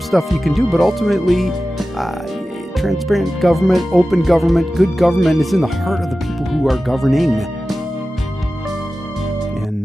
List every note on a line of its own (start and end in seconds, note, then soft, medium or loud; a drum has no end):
0.00 0.28 D#3 medium
0.00 2.74 G3 medium
0.00 0.30 A#3 medium
0.00 0.77 A#3 medium
0.00 0.79 A#3 medium
0.00 0.31 D#4 medium
0.00 2.73 D#4 medium
0.00 0.28 G4 medium
0.00 0.31 G4 medium
0.00 2.74 G4 medium
0.00 0.04 A#4 medium
0.00 0.52 A#4 medium
0.00 0.78 D#5 loud
0.00 1.78 C6 loud
0.28 1.25 C2 medium
0.28 0.55 D#3 medium
0.28 0.55 A#3 medium
0.28 0.54 D#4 medium
0.28 1.26 G4 medium
0.28 kick medium
0.28 hi-hat pedal medium
0.28 open hi-hat medium
0.28 tambourine soft
0.33 0.53 G4 medium
0.53 1.28 D#4 medium
0.53 1.29 G4 medium
0.53 1.01 A#4 medium
0.53 kick medium
0.78 2.72 A#3 medium
0.78 2.76 C4 medium
0.78 2.76 D5 loud
0.78 hi-hat pedal medium
0.78 open hi-hat medium
0.78 tambourine soft
1.02 1.51 A#4 medium
1.02 open hi-hat medium
1.27 2.23 A#1 medium
1.27 1.76 D#3 medium
1.27 1.77 A#3 medium
1.27 1.77 D#4 medium
1.27 1.76 G4 medium
1.27 1.78 G4 medium
1.27 hi-hat pedal medium
1.27 open hi-hat medium
1.27 tambourine medium
1.52 2.01 A#4 soft
1.52 hi-hat pedal medium
1.52 tambourine soft
1.77 2.25 D#3 medium
1.77 2.26 A#3 medium
1.77 2.27 D#4 medium
1.77 2.25 G4 medium
1.77 2.28 G4 medium
1.77 2.20 A#5 medium
1.77 snare loud
1.77 hi-hat pedal medium
1.77 open hi-hat medium
1.77 tambourine medium
2.02 2.50 A#4 soft
2.21 2.28 A5 medium
2.26 2.51 D#3 medium
2.26 2.52 A#3 medium
2.26 2.52 D#4 medium
2.26 2.75 G4 medium
2.26 2.50 G4 medium
2.26 2.77 A#5 medium
2.26 hi-hat pedal medium
2.26 open hi-hat medium
2.26 tambourine medium
2.51 2.76 A#3 soft
2.51 2.77 D#4 medium
2.51 2.76 G4 medium
2.51 2.76 A#4 medium
2.75 3.47 D2 loud
2.75 6.65 D3 medium
2.75 3.01 D3 medium
2.75 6.67 D3 medium
2.75 3.01 F3 medium
2.75 6.67 F3 medium
2.75 3.02 A#3 loud
2.75 9.65 A#3 medium
2.75 3.01 D4 loud
2.75 6.67 F4 medium
2.75 3.00 F4 medium
2.75 3.75 C5 loud
2.75 4.73 C6 loud
2.75 kick loud
2.75 hi-hat pedal medium
2.75 open hi-hat medium
2.75 tambourine soft
3.00 4.72 A#3 medium
3.00 3.27 D4 soft
3.00 3.26 F4 medium
3.04 3.25 A#3 soft
3.25 3.75 F3 medium
3.25 3.75 A#3 medium
3.25 3.73 D4 soft
3.25 3.75 D4 medium
3.25 hi-hat pedal medium
3.25 open hi-hat medium
3.25 tambourine soft
3.29 3.76 F4 medium
3.50 4.20 D2 loud
3.50 3.98 F4 medium
3.74 4.24 D3 medium
3.74 4.23 F3 medium
3.74 4.24 A#3 medium
3.74 4.23 D4 medium
3.74 4.25 D4 medium
3.74 4.26 F4 medium
3.74 5.72 A#4 loud
3.74 snare loud
3.74 hi-hat pedal medium
3.74 open hi-hat loud
3.74 tambourine medium
3.99 4.47 F4 medium
4.24 4.70 D2 medium
4.24 4.49 F3 medium
4.24 4.49 A#3 medium
4.24 5.20 D4 soft
4.24 4.49 D4 medium
4.24 4.47 F4 medium
4.24 kick medium
4.24 hi-hat pedal medium
4.24 open hi-hat medium
4.24 tambourine soft
4.48 5.22 A#3 soft
4.48 5.23 D4 medium
4.48 4.96 F4 medium
4.48 5.22 F4 medium
4.48 kick medium
4.48 tambourine soft
4.72 5.68 D2 loud
4.72 6.66 A#3 medium
4.72 6.20 D6 loud
4.72 high tom medium
4.72 tambourine soft
4.97 5.45 F4 soft
4.97 tambourine soft
5.22 5.71 F3 medium
5.22 5.71 A#3 medium
5.22 5.70 D4 medium
5.22 5.72 D4 medium
5.22 5.72 F4 medium
5.22 tambourine medium
5.46 5.94 F4 soft
5.46 tambourine soft
5.70 6.18 F2 medium
5.70 6.21 D3 medium
5.70 6.19 F3 medium
5.70 6.20 A#3 medium
5.70 6.19 D4 medium
5.70 6.21 D4 medium
5.70 6.22 F4 medium
5.70 6.69 F5 loud
5.70 mid tom loud
5.70 tambourine medium
5.96 6.44 F4 soft
5.96 mid tom medium
6.20 6.67 A#1 medium
6.20 6.45 F3 medium
6.20 6.46 A#3 medium
6.20 6.68 D4 medium
6.20 6.46 D4 medium
6.20 6.44 F4 medium
6.20 floor tom loud
6.20 tambourine soft
6.45 6.69 A#3 soft
6.45 6.70 D4 soft
6.45 6.70 F4 medium
6.45 6.69 F4 soft
6.45 floor tom medium
6.69 7.44 C2 medium
6.69 6.94 C3 medium
6.69 9.65 C3 medium
6.69 6.95 D#3 medium
6.69 9.65 G3 medium
6.69 6.95 A#3 medium
6.69 6.94 D#4 medium
6.69 9.65 D#4 medium
6.69 6.92 G4 medium
6.69 8.67 D#5 loud
6.69 7.64 A#5 loud
6.69 kick loud
6.69 hi-hat pedal medium
6.69 open hi-hat medium
6.69 tambourine medium
6.94 8.67 G3 medium
6.94 7.18 A#3 soft
6.94 7.19 D#4 soft
6.94 7.19 G4 medium
7.18 7.67 D#3 medium
7.18 7.68 A#3 medium
7.18 7.68 D#4 medium
7.18 7.69 G4 medium
7.18 hi-hat pedal medium
7.18 open hi-hat medium
7.18 tambourine medium
7.44 7.90 A#1 medium
7.44 7.93 D#4 medium
7.68 8.17 C3 medium
7.68 8.15 D#3 medium
7.68 9.16 A#3 medium
7.68 8.17 A#3 medium
7.68 8.18 D#4 medium
7.68 8.18 G4 medium
7.68 9.65 C6 loud
7.68 snare loud
7.68 hi-hat pedal medium
7.68 open hi-hat loud
7.68 tambourine medium
7.94 8.42 D#4 soft
8.17 9.12 G1 medium
8.17 8.42 D#3 medium
8.17 8.43 A#3 medium
8.17 8.42 D#4 medium
8.17 9.65 G4 soft
8.17 8.40 G4 medium
8.17 kick medium
8.17 hi-hat pedal medium
8.17 open hi-hat medium
8.17 tambourine soft
8.41 9.15 A#3 soft
8.41 9.16 D#4 soft
8.41 9.41 D#4 soft
8.41 9.16 G4 medium
8.41 kick medium
8.65 9.65 G3 medium
8.65 9.65 D5 loud
8.65 hi-hat pedal medium
8.65 open hi-hat loud
8.65 tambourine medium
8.91 9.65 C5 soft
8.91 open hi-hat medium
8.91 tambourine soft
9.15 9.65 G1 medium
9.15 9.64 D#3 medium
9.15 9.65 A#3 medium
9.15 9.65 D#4 medium
9.15 9.65 G4 medium
9.15 hi-hat pedal medium
9.15 open hi-hat medium
9.15 tambourine medium
9.40 9.65 D#4 soft
9.40 hi-hat pedal medium
9.40 tambourine soft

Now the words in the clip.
stuff you can do, but ultimately uh, transparent government, open government, good government is in the heart of the people who are governing. And